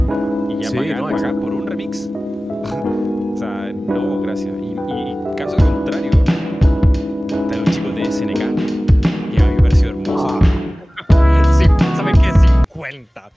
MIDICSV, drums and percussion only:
0, 0, Header, 1, 2, 480
1, 0, Start_track
1, 0, Key_signature, 4, "minor"
1, 0, Tempo, 689655
1, 44, Time_signature, 4, 2, 24, 8
1, 8800, End_track
2, 0, Start_track
2, 0, Title_t, "Drums"
2, 3887, Note_on_c, 9, 36, 94
2, 3895, Note_on_c, 9, 42, 84
2, 3956, Note_off_c, 9, 36, 0
2, 3965, Note_off_c, 9, 42, 0
2, 4123, Note_on_c, 9, 42, 64
2, 4192, Note_off_c, 9, 42, 0
2, 4261, Note_on_c, 9, 42, 40
2, 4268, Note_on_c, 9, 36, 82
2, 4331, Note_off_c, 9, 42, 0
2, 4338, Note_off_c, 9, 36, 0
2, 4359, Note_on_c, 9, 42, 72
2, 4372, Note_on_c, 9, 38, 102
2, 4428, Note_off_c, 9, 42, 0
2, 4442, Note_off_c, 9, 38, 0
2, 4604, Note_on_c, 9, 36, 84
2, 4611, Note_on_c, 9, 42, 63
2, 4673, Note_off_c, 9, 36, 0
2, 4681, Note_off_c, 9, 42, 0
2, 4754, Note_on_c, 9, 36, 92
2, 4823, Note_off_c, 9, 36, 0
2, 4832, Note_on_c, 9, 42, 70
2, 4902, Note_off_c, 9, 42, 0
2, 5074, Note_on_c, 9, 42, 48
2, 5144, Note_off_c, 9, 42, 0
2, 5239, Note_on_c, 9, 42, 49
2, 5309, Note_off_c, 9, 42, 0
2, 5333, Note_on_c, 9, 42, 80
2, 5338, Note_on_c, 9, 38, 94
2, 5402, Note_off_c, 9, 42, 0
2, 5407, Note_off_c, 9, 38, 0
2, 5600, Note_on_c, 9, 42, 46
2, 5669, Note_off_c, 9, 42, 0
2, 5816, Note_on_c, 9, 42, 78
2, 5886, Note_off_c, 9, 42, 0
2, 5967, Note_on_c, 9, 38, 33
2, 6036, Note_off_c, 9, 38, 0
2, 6042, Note_on_c, 9, 42, 62
2, 6111, Note_off_c, 9, 42, 0
2, 6181, Note_on_c, 9, 42, 39
2, 6187, Note_on_c, 9, 36, 80
2, 6251, Note_off_c, 9, 42, 0
2, 6256, Note_off_c, 9, 36, 0
2, 6283, Note_on_c, 9, 42, 77
2, 6297, Note_on_c, 9, 38, 97
2, 6353, Note_off_c, 9, 42, 0
2, 6366, Note_off_c, 9, 38, 0
2, 6524, Note_on_c, 9, 36, 81
2, 6535, Note_on_c, 9, 42, 59
2, 6594, Note_off_c, 9, 36, 0
2, 6604, Note_off_c, 9, 42, 0
2, 6674, Note_on_c, 9, 36, 81
2, 6743, Note_off_c, 9, 36, 0
2, 6754, Note_on_c, 9, 42, 66
2, 6770, Note_on_c, 9, 36, 77
2, 6824, Note_off_c, 9, 42, 0
2, 6840, Note_off_c, 9, 36, 0
2, 6996, Note_on_c, 9, 42, 46
2, 7066, Note_off_c, 9, 42, 0
2, 7161, Note_on_c, 9, 42, 49
2, 7230, Note_off_c, 9, 42, 0
2, 7246, Note_on_c, 9, 36, 94
2, 7260, Note_on_c, 9, 38, 77
2, 7315, Note_off_c, 9, 36, 0
2, 7330, Note_off_c, 9, 38, 0
2, 7727, Note_on_c, 9, 36, 115
2, 7737, Note_on_c, 9, 42, 99
2, 7796, Note_off_c, 9, 36, 0
2, 7806, Note_off_c, 9, 42, 0
2, 7962, Note_on_c, 9, 42, 68
2, 8032, Note_off_c, 9, 42, 0
2, 8103, Note_on_c, 9, 42, 40
2, 8108, Note_on_c, 9, 36, 90
2, 8172, Note_off_c, 9, 42, 0
2, 8178, Note_off_c, 9, 36, 0
2, 8206, Note_on_c, 9, 42, 77
2, 8219, Note_on_c, 9, 38, 108
2, 8275, Note_off_c, 9, 42, 0
2, 8289, Note_off_c, 9, 38, 0
2, 8446, Note_on_c, 9, 36, 93
2, 8457, Note_on_c, 9, 42, 65
2, 8516, Note_off_c, 9, 36, 0
2, 8527, Note_off_c, 9, 42, 0
2, 8597, Note_on_c, 9, 36, 99
2, 8666, Note_off_c, 9, 36, 0
2, 8681, Note_on_c, 9, 42, 72
2, 8751, Note_off_c, 9, 42, 0
2, 8800, End_track
0, 0, End_of_file